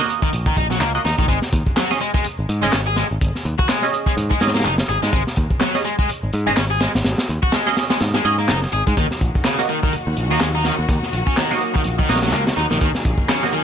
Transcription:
0.00 A#3 F#4 D#5
0.09 closed hi-hat, tambourine
0.22 D#3, kick, tambourine
0.33 A#1, closed hi-hat, tambourine
0.46 D#3, kick, tambourine
0.57 A#1 D#4, kick, closed hi-hat, tambourine
0.71 F#3, snare, tambourine
0.81 C#2 A#3, clap, tambourine
0.95 A#3 F#4 D#5, tambourine
1.05 D#2 D#4, snare, tambourine
1.18 A#1 D#3, kick, closed hi-hat, tambourine
1.28 G#1 G#3, kick, closed hi-hat, tambourine
1.42 snare, tambourine
1.53 D#2, kick, closed hi-hat, tambourine
1.67 kick, tambourine
1.76 F#3, snare, clap, closed hi-hat, tambourine
1.91 C#4 G#4 D#5, snare, tambourine
2.01 G#3, closed hi-hat, tambourine
2.14 G#3, kick, tambourine
2.24 muted picked electric bass stroke, closed hi-hat, tambourine
2.39 G#1, tambourine
2.49 G#2, closed hi-hat, tambourine
2.63 G#1 G#3 C#4 G#4 D#5, tambourine
2.73 G#1 C#4, snare, clap, closed hi-hat, tambourine
2.87 G#4, closed hi-hat, tambourine
2.96 G#3, snare, closed hi-hat, tambourine
3.11 G#1, tambourine
3.21 G#1, kick, closed hi-hat, tambourine
3.35 snare, tambourine
3.45 D#2, closed hi-hat, tambourine
3.59 F#4, kick, tambourine
3.69 G#3, snare, clap, closed hi-hat, tambourine
3.82 C#4 G#4 D#5, snare, tambourine
3.93 closed hi-hat, tambourine
4.06 G#3, kick, tambourine
4.17 G#2, closed hi-hat, tambourine
4.31 G#3, kick, tambourine
4.40 G#2 C#4 G#4 D#5, snare, closed hi-hat, tambourine
4.47 snare, closed hi-hat
4.54 A#3, snare, closed hi-hat, tambourine
4.60 snare, closed hi-hat
4.65 F#1 D#4, clap, closed hi-hat, tambourine
4.78 snare, tambourine
4.89 G#1 G#4, closed hi-hat, tambourine
5.03 G#2 G#3, snare, tambourine
5.13 G#1 G#3, kick, closed hi-hat, tambourine
5.27 snare, tambourine
5.36 D#2, kick, closed hi-hat, tambourine
5.51 kick, tambourine
5.61 F#3, snare, clap, closed hi-hat, tambourine
5.75 C#4 G#4 D#5, snare, tambourine
5.85 G#3, closed hi-hat, tambourine
5.99 G#3, kick, tambourine
6.09 muted picked electric bass stroke, closed hi-hat, tambourine
6.23 G#1, tambourine
6.33 G#2, closed hi-hat, tambourine
6.47 G#1 G#3 C#4 G#4 D#5, tambourine
6.57 G#1 C#4, snare, clap, closed hi-hat, tambourine
6.71 G#4, closed hi-hat, tambourine
6.80 G#3, snare, closed hi-hat, tambourine
6.95 G#1, snare, closed hi-hat, tambourine
7.04 G#1, snare, closed hi-hat, tambourine
7.18 snare, closed hi-hat, tambourine
7.29 D#2, closed hi-hat, tambourine
7.43 F#4, kick, tambourine
7.52 G#3, snare, clap, closed hi-hat, tambourine
7.67 C#4 G#4 D#5, snare, tambourine
7.77 snare, closed hi-hat, tambourine
7.90 G#3, snare, closed hi-hat, tambourine
8.00 G#2, snare, closed hi-hat, tambourine
8.14 G#3, snare, closed hi-hat, tambourine
8.25 G#2 C#4 G#4 D#5, closed hi-hat, tambourine
8.39 A#3, tambourine
8.48 F#1 D#4, snare, clap, closed hi-hat, tambourine
8.62 snare, tambourine
8.72 G#1 G#4, closed hi-hat, tambourine
8.87 G#2 G#3, kick, tambourine
8.97 D#2 D#3 F#3 A#3 F#4, kick, closed hi-hat, tambourine
9.11 snare, tambourine
9.21 A#1, kick, closed hi-hat, tambourine
9.35 kick, tambourine
9.44 C#3, snare, clap, closed hi-hat, tambourine
9.59 A#3 F#4 D#5, snare, tambourine
9.69 D#3, closed hi-hat, tambourine
9.82 D#3, kick, tambourine
9.93 muted picked electric bass stroke, closed hi-hat, tambourine
10.06 D#2, tambourine
10.16 A#1, closed hi-hat, tambourine
10.31 D#2 D#3 A#3 F#4 D#5, tambourine
10.40 D#2 G#3, snare, clap, closed hi-hat, tambourine
10.55 D#4, closed hi-hat, tambourine
10.64 D#3, snare, closed hi-hat, tambourine
10.79 D#2, tambourine
10.89 D#2, kick, closed hi-hat, tambourine
11.03 snare, tambourine
11.13 A#1, closed hi-hat, tambourine
11.27 C#4, kick, tambourine
11.37 D#3, snare, clap, closed hi-hat, tambourine
11.51 A#3 F#4 D#5, snare, tambourine
11.61 closed hi-hat, tambourine
11.75 D#3, kick, tambourine
11.84 A#1, closed hi-hat, tambourine
11.99 D#3, kick, tambourine
12.09 A#1 A#3 D#4 F#4 D#5, snare, closed hi-hat, tambourine
12.15 snare, closed hi-hat
12.22 F#3, snare, closed hi-hat, tambourine
12.28 snare, closed hi-hat
12.33 C#2 A#3, clap, closed hi-hat, tambourine
12.47 snare, tambourine
12.57 D#2 D#4, closed hi-hat, tambourine
12.71 A#1 D#3, snare, tambourine
12.81 D#2 D#3 G#4, kick, closed hi-hat, tambourine
12.95 snare, tambourine
13.05 A#1, kick, closed hi-hat, tambourine
13.18 kick, tambourine
13.29 C#3, snare, clap, closed hi-hat, tambourine
13.43 A#3 F#4 D#5, snare, tambourine
13.53 D#3, closed hi-hat, tambourine

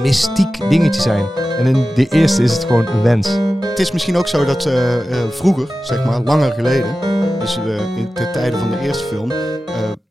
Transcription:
0.23 A3 A4
0.61 G3 B4
0.81 C5
0.99 F3 D5
1.18 B4
1.37 E3 C5
1.44 C#5
1.50 C5
1.74 G#3 C#5
2.12 G3 C5
2.31 A#4
2.50 E3 C#5
2.68 C5
2.87 F3 G#4
3.25 G3 A#4
3.62 G#3 C5
4.01 C#5
4.20 D#5
4.38 F3 A#4
4.76 C5
5.13 C#3 C#5
5.70 D#5
5.89 C3 E5
6.27 D3 D5
6.65 E3 C5
6.83 F3
7.02 G3 A#4
7.22 E3
7.41 F3 A4
7.79 F#3 C#5
8.16 F3 C5
8.35 D#3
8.54 F#3 A4
8.73 F3
8.92 C#3 A#4
9.30 D#3 C5
9.68 F3 C#5

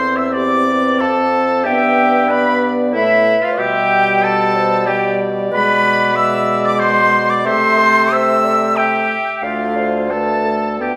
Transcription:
Already playing: E2 C4 A4 C5 C6
0.17 E5 E6
0.33 G4 D5 D6
0.68 B4
0.99 F2 A4 C5 A5
1.64 G2 B3 G4 E5 G5
2.28 B3 B4 D5 B5
2.92 A2 A3 E4 B4 E5
3.42 F4 F5
3.57 B2 G3 G4 E5 G5
4.23 A4 D5 A5
4.56 C5
4.86 G3 G4 D5 G5
5.51 B2 G#3 B4 B5
6.15 G#3 E5 E6
6.64 D5 D6
6.79 C5 C6
7.30 D5 D6
7.45 C3 A3 C5 E5 C6
7.78 A4
8.11 A3 C5 E5 E6
8.45 D5
8.77 G4 E5 G5
9.42 D2 A3 F4 D5 F5
9.77 C5
10.11 A3 A4 B4 A5
10.45 A4
10.80 D2 B3 G4 B4 G5

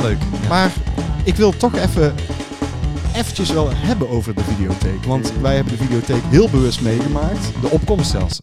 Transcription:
Already playing: A2
0.00 ride
0.10 D3, kick
0.21 A1 G3, kick, ride
0.33 snare
0.43 A2, ride
0.54 A1
0.65 snare, ride
0.77 muted picked electric bass stroke, kick
0.87 E1, kick, ride
0.98 E3, snare, ride
1.09 D3, kick
1.19 E2, kick, ride
1.30 E1 E2, kick, ride
1.52 ride
1.63 E2
1.74 snare, ride
1.84 A2, kick
1.96 E1 D3, kick, ride
2.18 E2, muted picked electric bass stroke, ride
2.29 E1, snare
2.40 snare, ride
2.51 muted picked electric bass stroke, snare
2.62 E1, snare, ride
2.73 B2
2.83 D3, kick, ride
2.95 E2, snare
3.05 E1 E2, kick, open hi-hat
3.27 ride
3.38 E2, snare
3.49 snare, ride
3.60 A2, kick
3.71 E1 D3, kick, ride
3.83 snare
3.93 E2
4.15 E2
4.37 E2, snare
4.48 E2, snare
4.60 E2
4.70 G2, snare
4.81 A1 A2, kick, ride
5.03 ride
5.14 A2
5.25 snare, ride
5.36 D3, kick
5.47 A1 G3, kick, ride
5.69 A2, ride
5.80 A1, snare
5.91 snare, ride
6.02 muted picked electric bass stroke, snare
6.13 A1, snare, ride
6.24 E3
6.34 G3, kick, ride
6.45 A2, snare
6.56 A1 A2, kick, open hi-hat
6.78 ride
6.89 A2, snare
6.99 snare, ride
7.11 D3, kick
7.22 A1 G3, kick, ride
7.34 snare
7.44 A2, ride
7.55 A1
7.65 snare, ride
7.76 muted picked electric bass stroke, kick
7.87 E1, kick, ride
7.99 E3, snare, ride
8.10 D3, kick
8.20 E2, kick, ride

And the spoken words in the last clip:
leuk. Ja. Maar ik wil toch even eventjes wel hebben over de videotheek. Want wij hebben de videotheek heel bewust meegemaakt. De opkomst zelfs